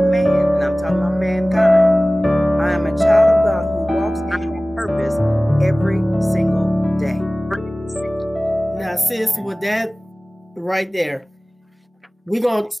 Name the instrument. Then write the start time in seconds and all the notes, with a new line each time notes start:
harp
Already playing: D2 F#3 B3 D4 C#5 D5
0.25 D2 D5
0.88 F#3
1.51 B3 D4
1.57 E5
2.24 D2 D5
3.00 G3 E5
3.88 B3 E4 G5
4.88 D2 D5
5.18 A2
5.48 D3
5.80 F#3
6.13 A3
6.47 D4
6.83 E4
7.20 F#4
7.57 A4
7.95 D5
8.35 E5
8.77 F#5
9.21 A5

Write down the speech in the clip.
man, and I'm talking about mankind. I am a child of God who walks in my purpose every single day. Now, sis, with that right there, we're going to